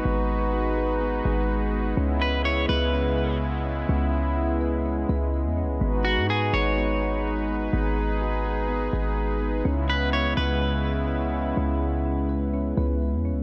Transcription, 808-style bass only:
X:1
M:4/4
L:1/16
Q:1/4=125
K:C#dor
V:1 name="808-style bass" clef=bass
G,,,8- G,,,2 G,,,6 | C,,6 C,,8- C,,2 | C,,8- C,,2 C,,3 E,,3/2 C,,3/2 | G,,,3 G,,3 G,,,8- G,,,2 |
G,,,8- G,,,2 G,,,6 | C,,6 C,,8- C,,2 | C,,8- C,,2 C,,3 E,,3/2 C,,3/2 |]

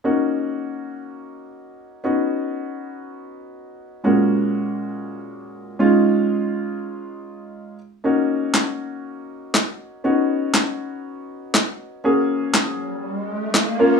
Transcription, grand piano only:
X:1
M:4/4
L:1/8
Q:1/4=120
K:Ebm
V:1 name="Grand piano"
[B,DEG]8 | [=B,^C^D^F]8 | [B,,A,B,DG]6- [B,,A,B,DG] [A,DEF]- | [A,DEF]6- [A,DEF] z |
[B,DEG]8 | [=B,^C^D^F]8 | [B,DGA]6- [B,DGA] [B,DFB] |]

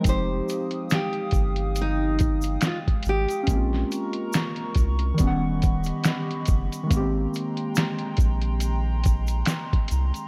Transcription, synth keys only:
X:1
M:4/4
L:1/8
Q:"Swing 16ths" 1/4=70
K:Fm
V:1 name="Synth keys"
[F,A,CEG]8 | [A,B,CDF]4 [E,G,=B,D^f]4 | [E,A,B,=B,CG]8 |]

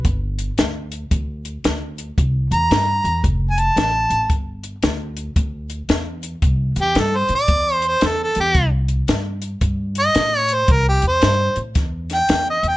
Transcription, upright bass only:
X:1
M:4/4
L:1/8
Q:"Swing" 1/4=113
K:Cmix
V:1 name="Upright bass" clef=bass
G,,,2 D,,2 D,,2 D,,2 | C,, E,, G,, E,, F,,,2 A,,, A,,, | G,,,2 D,,2 D,,2 E,,2 | C,, E,, G,, A,, E,,2 E,, E,, |
C,,2 G,,2 G,,2 A,,2 | C,, E,, G,, A,, E,,2 E,, E,, |]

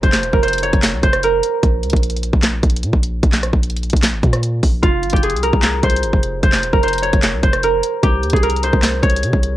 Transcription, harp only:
X:1
M:4/4
L:1/16
Q:1/4=150
K:Fm
V:1 name="Harp"
c3 B c2 d2 z2 c2 B2 z2 | z16 | z16 | F3 G A2 B2 z2 c6 |
c3 B c2 d2 z2 c2 B2 z2 | G3 A B2 c2 z2 d6 |]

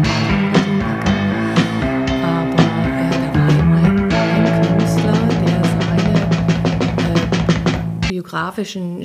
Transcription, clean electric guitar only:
X:1
M:4/4
L:1/8
Q:1/4=118
K:Amix
V:1 name="Clean electric guitar" clef=bass
A,, G,2 A,, G,, A,,2 =C,- | =C,2 A,, C,2 D, E, G, | [A,,E,A,CEA]8- | [A,,E,A,CEA]8 |]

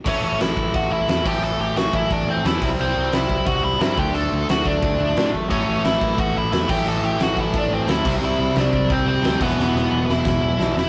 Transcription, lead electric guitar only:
X:1
M:4/4
L:1/16
Q:1/4=177
K:Ador
V:1 name="Lead electric guitar"
[^C^c]4 [Ee]4 [Ff]2 [Ee]2 [Ee]2 [Gg]2 | [Aa]2 [Gg]2 [Ff]2 [Ee]2 [Dd]2 [Cc]2 [Ee]3 z | [Cc]4 [Ee]4 [Ff]2 [Ee]2 [Ee]2 [Gg]2 | [Aa]4 [Ff]2 [Dd]8 z2 |
[^C^c]4 [Ee]4 [Ff]2 [Ee]2 [Ee]2 [Gg]2 | [Aa]2 [Gg]2 [Ff]2 [Ee]2 [Dd]2 [Cc]2 [Ee]3 z | [Ee]4 [Dd]4 [Cc]2 [Cc]4 [B,B]2- | [B,B]6 [Ee]8 [Ee]2 |]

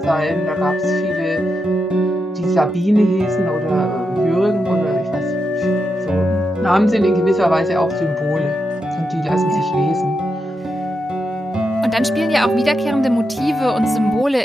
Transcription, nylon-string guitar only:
X:1
M:3/4
L:1/16
Q:1/4=65
K:D
V:1 name="Nylon-string guitar" clef=bass
D, [F,D] F, [F,D] D [F,D] F, [F,D]2 [F,D] D [F,D] | [K:Bm] B,,2 F,2 F2 F,2 D2 F,2 | F,,2 F,2 F2 F,2 B,,2 [F,D]2 | D,2 F,2 F2 F,2 D2 F,2 |
A,,2 G,2 G2 G,2 D,2 [A,D]2 |]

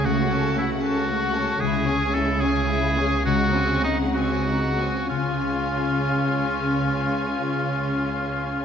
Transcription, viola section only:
X:1
M:6/8
L:1/8
Q:3/8=67
K:G#phr
V:1 name="Viola section"
A, C A, C A, C | G, C G, C G, C | G, ^B, G, B, G, B, | C6- |
C6 |]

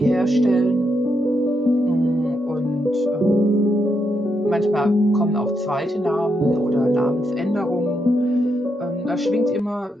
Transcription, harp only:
X:1
M:4/4
L:1/8
Q:1/4=150
K:Bdor
V:1 name="Harp"
B,2 B c2 D B d | B,2 B c2 D B d | G,2 G c2 F G f | G,2 G c2 F G f |
B,2 B c2 D B d | B,2 B c2 D B d |]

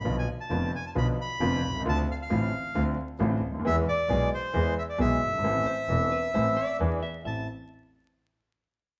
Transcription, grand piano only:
X:1
M:4/4
L:1/16
Q:1/4=134
K:Am
V:1 name="Grand piano" clef=bass
[B,,,B,,D,F,B,F]2 z2 [F,,,F,,D,F,B,F]2 z2 [B,,,B,,D,F,B,F]2 z2 [F,,,F,,D,F,B,F]2 z/2 B,,,/2 C,,/2 ^C,,/2 | [D,,D,A,CF]2 z2 [A,,,A,,D,A,CF]2 z2 [D,,D,A,CF]2 z2 [A,,,A,,D,A,CF]2 z/2 ^C,,/2 D,,/2 ^D,,/2 | [E,,E,^G,B,^G]2 z2 [B,,,B,,E,G,B,G]2 z2 [E,,E,G,B,G]2 z2 [B,,,B,,E,G,B,G]2 z/2 ^F,,,/2 =G,,,/2 ^G,,,/2 | [A,,,A,,E,A,CA]2 z2 [E,,,E,,E,A,CA]2 z2 [A,,,A,,E,A,CA]2 z2 [E,,E,B,D^G]2 z2 |
[A,,,CEA]2 z12 z2 |]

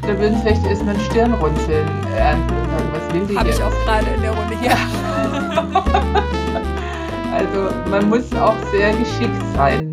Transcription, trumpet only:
X:1
M:4/4
L:1/8
Q:1/4=196
K:C
V:1 name="Trumpet"
z6 c A | B A A G2 E E2 | F D4 z d B | c A2 G F E E2 |
F ^C2 z3 ^c A | B A2 G F E E2 | G ^D4 z _B G | B A2 G2 E G G |]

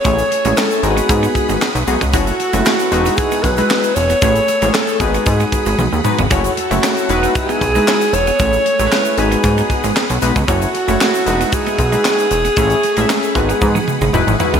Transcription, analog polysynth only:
X:1
M:4/4
L:1/16
Q:1/4=115
K:G#phr
V:1 name="Analog polysynth"
[A,CEGc]2 z [A,CEGc]3 [G,B,DF^AB]6 z2 [G,B,DFG] z | [A,CEFc]2 z [G,A,CEFB]3 [G,DEFB]4 z [G,DEFB]3 z2 | [A,CEGc]2 z [A,CEG^Bc]3 [G,=B,DF=B]6 z2 [G,B,DFB] z | [A,CEFc]2 z [A,CEFc]3 [G,DEFB]4 z [G,DEFB]3 z2 |
[A,CEGc]2 z [A,CEGAB]3 [G,B,DFB]6 z2 [G,B,DFB] z | [A,CEFc]2 z [A,CEFc]3 [G,DEFB]4 z [G,DEFB]3 z2 | [A,CEGc]2 z [A,CEGe]3 [G,B,DFB]4- [G,B,DFB] z [G,DEFB]2 [G,DEFB] z |]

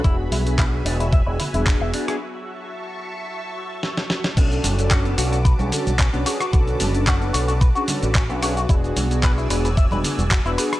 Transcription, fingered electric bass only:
X:1
M:4/4
L:1/16
Q:"Swing 16ths" 1/4=111
K:Bdor
V:1 name="Fingered electric bass" clef=bass
E,,,2 B,,,4 E,,,3 E,,, z E,,,2 E,,, z2 | z16 | B,,,2 F,,,4 B,,,3 B,,, z B,,,2 B,,, z2 | B,,,2 F,,,4 B,,,3 z2 A,,,2 B,,,3 |
E,,,2 B,,,4 E,,,3 E,,, z E,,,2 E,,, z2 |]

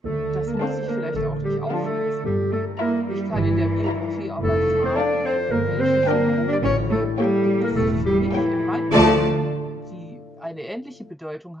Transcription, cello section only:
X:1
M:4/4
L:1/16
Q:1/4=108
K:Dm
V:1 name="Cello section"
A,3 B, C2 B,2 A,2 G,2 F, A,3 | G,2 A,2 B,2 G,2 E,6 z2 | A,3 C D2 C2 B,2 C2 B,3 D | ^C2 A,2 G,3 B, A,2 G,2 E,4 |
F,2 z12 z2 |]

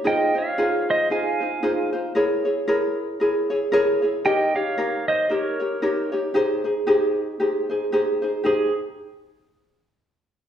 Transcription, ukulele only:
X:1
M:4/4
L:1/8
Q:"Swing" 1/4=114
K:Ab
V:1 name="Ukulele"
[EFAc] [EFc] [EFAc]2 [EFAc] [EFc] [EFAc] [EFc] | [_FABd] [FAd] [FABd]2 [FABd] [FAd] [FABd] [FAd] | [EGBd] [EGd] [EGBd]2 [EGBd] [EGd] [EGBd] [EGd] | [EGAc] [EAc] [EGAc]2 [EGAc] [EAc] [EGAc] [EAc] |
[EGAc] z6 z |]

